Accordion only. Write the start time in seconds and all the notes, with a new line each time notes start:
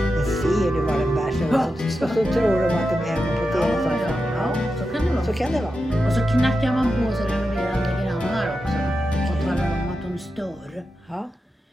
Already playing: G4
0.27 F#4
0.42 F4
2.25 C5
3.00 A#4
4.08 F#4
4.74 F#4
4.83 G4
5.91 C5
6.64 B4
6.80 G#4
7.10 A#4
7.55 D5
7.71 D5
8.01 B4
8.17 B4
8.46 D5
8.64 D5
9.56 E5